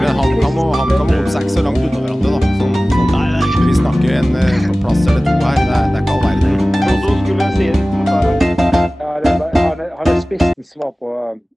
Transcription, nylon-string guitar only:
Already playing: C3 D#3 A3 C4
0.23 A#3 D#4 G4
0.42 C3
0.90 A#3 D#4 G4
1.09 G2
1.26 A#3 D#4 G4
1.75 C3 A#3 D#4 G4
2.24 A#3 D#4 G4
2.42 G2
2.59 A#3 D#4 G4
2.90 F3 B3 D4
3.08 G2
3.56 F3 B3 D4
3.75 D3
3.92 F3 B3 D4
4.41 G2 F3 B3 D4
4.90 F3 B3 D4
5.09 D3
5.26 F3 B3 D4
5.56 G3 C4 D#4
5.75 G2
6.23 G3 C4 D#4
6.42 G2
6.59 G3 C4 D#4
7.08 G2 G3 C4 D#4
7.56 G3 C4 D#4
7.75 G2
7.92 G3 C4 D#4
8.22 C4 D#4 A4
8.41 C4 D#4 F4
8.58 C4 D#4 F4
8.73 C4 D#4 F4
9.24 C4 D#4 F4
9.55 C4 D#4 F4
10.06 C4 D#4 F4
10.40 C4 D#4 F4

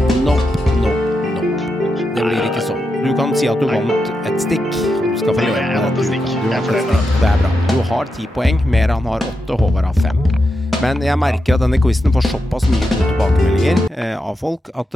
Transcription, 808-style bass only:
Already playing: F1
0.28 F1
0.66 F1
6.93 D2
7.21 F2
8.45 G1
8.73 G1
9.59 G2
9.68 G1
9.97 D2
10.16 D3
10.25 D2
11.01 E2
11.49 F1
11.77 F1
11.96 G1
12.06 F1
12.63 F1
13.01 D2
13.29 F2

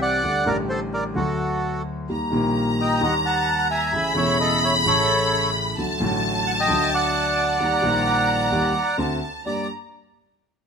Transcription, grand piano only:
Already playing: C2 C3 E3 G3 C4 G4
0.24 D2 D3 G3 A3 G4
0.45 A1 A2 D3 G3 A3
0.49 G4
1.15 D2 D3 F#3 A3 F#4
2.09 D#2 D#3 G3 A#3 G4
2.30 A#1 A#2 D#3 G3 A#3 G4
2.99 D#2 D#3 G3 A#3
3.04 G4
3.93 A1 A2 C#3 E3 A3 E4
4.13 E1 E2 C#3 E3 A3 E4
4.84 A1 A2 C#3 E3 A3 E4
5.78 D2 D3 F#3 A3 F#4
5.98 A1 A2 D3 F#3 A3
6.03 F#4
6.68 D2 D3 F#3 A3 F#4
7.60 D#2 D#3 G3 A#3 G4
7.81 A#1 A#2 D#3 G3 A#3
7.85 G4
8.51 D#2 D#3 G3 A#3 G4
8.98 D2 D3 A3 C4 F#4
9.46 G2 A#3 D4 G4

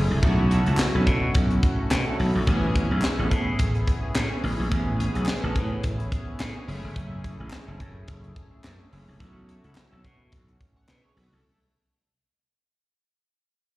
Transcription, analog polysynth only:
Already playing: A3 C#4 E4 G#4
0.22 A3 C#4 E4 F#4
2.46 B3 C#4 E4 G#4
6.67 G#3 C#4 E4 G#4
6.74 A3
9.20 A3 C#4 E4 F#4
10.76 C#5 F#5
10.89 B4 E5
11.04 G#4 C#5
11.17 F#4 B4
11.33 E4 A4

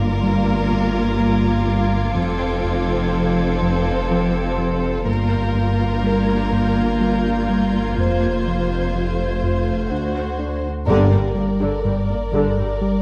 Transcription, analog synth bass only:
0.23 G3
0.73 G2
1.20 G3
1.68 G3
2.15 F2
2.64 F2
3.12 F3
3.62 F2
4.11 F3
4.58 F3
5.06 G2
5.54 G2
6.03 G3
6.52 G2
7.01 G3
7.49 G3
7.98 F2
8.47 F2
8.95 F3
9.43 F2
9.91 D4
10.39 D4
10.88 G2
11.35 G3
11.85 G2
12.33 G2
12.81 G3

